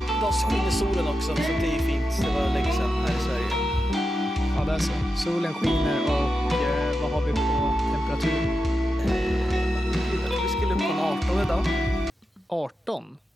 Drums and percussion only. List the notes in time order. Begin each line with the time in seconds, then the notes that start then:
0.08 ride
0.50 ride
0.73 kick
0.93 ride
1.36 snare, ride
1.58 kick
1.79 ride
2.21 kick, ride
2.64 ride
3.07 snare, ride
3.50 ride
3.93 ride
4.36 ride
4.58 kick
4.79 snare, ride
5.01 kick
5.21 ride
5.64 kick, ride
6.07 ride
6.50 snare, ride
6.93 ride
7.36 ride
7.58 kick
7.79 ride
8.22 snare, ride
8.44 kick
8.65 ride
9.07 kick, ride
9.50 ride
9.93 snare, ride
10.36 ride
10.79 ride
11.22 ride
11.44 kick
11.64 snare, ride
11.87 kick